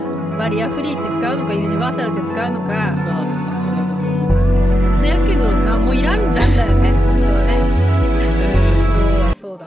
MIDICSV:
0, 0, Header, 1, 4, 480
1, 0, Start_track
1, 0, Key_signature, 3, "minor"
1, 0, Tempo, 530973
1, 42, Time_signature, 4, 2, 24, 8
1, 8435, End_track
2, 0, Start_track
2, 0, Title_t, "Harp"
2, 0, Program_c, 0, 46
2, 0, Note_on_c, 0, 59, 76
2, 0, Note_on_c, 0, 62, 74
2, 0, Note_on_c, 0, 64, 69
2, 0, Note_on_c, 0, 68, 89
2, 43, Note_on_c, 0, 61, 72
2, 97, Note_off_c, 0, 62, 0
2, 163, Note_on_c, 0, 56, 71
2, 278, Note_off_c, 0, 64, 0
2, 282, Note_on_c, 0, 64, 96
2, 402, Note_on_c, 0, 52, 75
2, 638, Note_off_c, 0, 61, 0
2, 641, Note_on_c, 0, 61, 74
2, 751, Note_off_c, 0, 56, 0
2, 761, Note_on_c, 0, 56, 72
2, 878, Note_off_c, 0, 64, 0
2, 882, Note_on_c, 0, 64, 99
2, 992, Note_off_c, 0, 52, 0
2, 1003, Note_on_c, 0, 52, 73
2, 1239, Note_off_c, 0, 61, 0
2, 1243, Note_on_c, 0, 61, 73
2, 1352, Note_off_c, 0, 56, 0
2, 1362, Note_on_c, 0, 56, 68
2, 1478, Note_off_c, 0, 64, 0
2, 1482, Note_on_c, 0, 64, 98
2, 1591, Note_off_c, 0, 52, 0
2, 1602, Note_on_c, 0, 52, 71
2, 1738, Note_off_c, 0, 68, 0
2, 1837, Note_off_c, 0, 61, 0
2, 1841, Note_on_c, 0, 61, 71
2, 1956, Note_off_c, 0, 59, 0
2, 1960, Note_on_c, 0, 59, 75
2, 2007, Note_off_c, 0, 52, 0
2, 2007, Note_off_c, 0, 56, 0
2, 2079, Note_on_c, 0, 69, 94
2, 2200, Note_on_c, 0, 54, 73
2, 2439, Note_on_c, 0, 66, 75
2, 2557, Note_off_c, 0, 59, 0
2, 2561, Note_on_c, 0, 59, 73
2, 2677, Note_off_c, 0, 69, 0
2, 2681, Note_on_c, 0, 69, 97
2, 2790, Note_off_c, 0, 54, 0
2, 2800, Note_on_c, 0, 54, 72
2, 3037, Note_off_c, 0, 66, 0
2, 3041, Note_on_c, 0, 66, 74
2, 3278, Note_off_c, 0, 59, 0
2, 3281, Note_on_c, 0, 59, 70
2, 3390, Note_off_c, 0, 54, 0
2, 3401, Note_on_c, 0, 54, 77
2, 3639, Note_off_c, 0, 59, 0
2, 3642, Note_on_c, 0, 59, 92
2, 3843, Note_off_c, 0, 64, 0
2, 3882, Note_on_c, 0, 52, 82
2, 3927, Note_off_c, 0, 54, 0
2, 4123, Note_on_c, 0, 62, 77
2, 4177, Note_off_c, 0, 61, 0
2, 4243, Note_on_c, 0, 57, 76
2, 4361, Note_on_c, 0, 64, 100
2, 4472, Note_off_c, 0, 52, 0
2, 4483, Note_on_c, 0, 52, 76
2, 4666, Note_off_c, 0, 69, 0
2, 4718, Note_off_c, 0, 62, 0
2, 4722, Note_on_c, 0, 62, 78
2, 4838, Note_off_c, 0, 57, 0
2, 4842, Note_on_c, 0, 57, 82
2, 4958, Note_off_c, 0, 64, 0
2, 4962, Note_on_c, 0, 64, 107
2, 5073, Note_off_c, 0, 52, 0
2, 5083, Note_on_c, 0, 52, 78
2, 5244, Note_off_c, 0, 66, 0
2, 5319, Note_off_c, 0, 62, 0
2, 5323, Note_on_c, 0, 62, 83
2, 5440, Note_off_c, 0, 57, 0
2, 5443, Note_on_c, 0, 57, 75
2, 5559, Note_off_c, 0, 64, 0
2, 5562, Note_on_c, 0, 64, 97
2, 5671, Note_off_c, 0, 52, 0
2, 5682, Note_on_c, 0, 52, 76
2, 5847, Note_off_c, 0, 52, 0
2, 5919, Note_off_c, 0, 64, 0
2, 5923, Note_on_c, 0, 64, 76
2, 6040, Note_off_c, 0, 59, 0
2, 6043, Note_on_c, 0, 59, 75
2, 6164, Note_on_c, 0, 68, 103
2, 6218, Note_off_c, 0, 57, 0
2, 6283, Note_on_c, 0, 52, 85
2, 6519, Note_off_c, 0, 64, 0
2, 6523, Note_on_c, 0, 64, 79
2, 6640, Note_off_c, 0, 59, 0
2, 6644, Note_on_c, 0, 59, 77
2, 6759, Note_off_c, 0, 68, 0
2, 6763, Note_on_c, 0, 68, 103
2, 6872, Note_off_c, 0, 52, 0
2, 6883, Note_on_c, 0, 52, 78
2, 7119, Note_off_c, 0, 64, 0
2, 7123, Note_on_c, 0, 64, 77
2, 7238, Note_off_c, 0, 59, 0
2, 7242, Note_on_c, 0, 59, 82
2, 7359, Note_off_c, 0, 68, 0
2, 7363, Note_on_c, 0, 68, 104
2, 7471, Note_off_c, 0, 52, 0
2, 7482, Note_on_c, 0, 52, 76
2, 7722, Note_on_c, 0, 61, 84
2, 7767, Note_off_c, 0, 52, 0
2, 7776, Note_off_c, 0, 62, 0
2, 7842, Note_on_c, 0, 56, 74
2, 7959, Note_off_c, 0, 64, 0
2, 7962, Note_on_c, 0, 64, 104
2, 8082, Note_on_c, 0, 52, 76
2, 8318, Note_off_c, 0, 61, 0
2, 8322, Note_on_c, 0, 61, 79
2, 8430, Note_off_c, 0, 56, 0
2, 8435, Note_off_c, 0, 52, 0
2, 8435, Note_off_c, 0, 59, 0
2, 8435, Note_off_c, 0, 61, 0
2, 8435, Note_off_c, 0, 64, 0
2, 8435, Note_off_c, 0, 68, 0
2, 8435, End_track
3, 0, Start_track
3, 0, Title_t, "String machine"
3, 0, Program_c, 1, 50
3, 0, Note_on_c, 1, 42, 76
3, 41, Note_on_c, 1, 52, 72
3, 41, Note_on_c, 1, 68, 86
3, 1942, Note_off_c, 1, 52, 0
3, 1942, Note_off_c, 1, 68, 0
3, 1962, Note_on_c, 1, 50, 73
3, 1962, Note_on_c, 1, 59, 89
3, 3846, Note_off_c, 1, 42, 0
3, 3863, Note_off_c, 1, 50, 0
3, 3863, Note_off_c, 1, 59, 0
3, 3882, Note_on_c, 1, 59, 75
3, 3882, Note_on_c, 1, 62, 91
3, 3883, Note_on_c, 1, 54, 82
3, 5783, Note_off_c, 1, 54, 0
3, 5783, Note_off_c, 1, 62, 0
3, 5802, Note_on_c, 1, 61, 78
3, 5802, Note_on_c, 1, 64, 91
3, 7686, Note_off_c, 1, 59, 0
3, 7702, Note_off_c, 1, 61, 0
3, 7722, Note_on_c, 1, 54, 85
3, 7722, Note_on_c, 1, 68, 77
3, 8435, Note_off_c, 1, 54, 0
3, 8435, Note_off_c, 1, 64, 0
3, 8435, Note_off_c, 1, 68, 0
3, 8435, End_track
4, 0, Start_track
4, 0, Title_t, "FM bass"
4, 0, Program_c, 2, 39
4, 3882, Note_on_c, 2, 30, 98
4, 5748, Note_off_c, 2, 30, 0
4, 5802, Note_on_c, 2, 30, 102
4, 5974, Note_off_c, 2, 30, 0
4, 6042, Note_on_c, 2, 30, 103
4, 7002, Note_on_c, 2, 42, 78
4, 7015, Note_off_c, 2, 30, 0
4, 7241, Note_on_c, 2, 32, 97
4, 7254, Note_off_c, 2, 42, 0
4, 7667, Note_off_c, 2, 32, 0
4, 7721, Note_on_c, 2, 30, 98
4, 8435, Note_off_c, 2, 30, 0
4, 8435, End_track
0, 0, End_of_file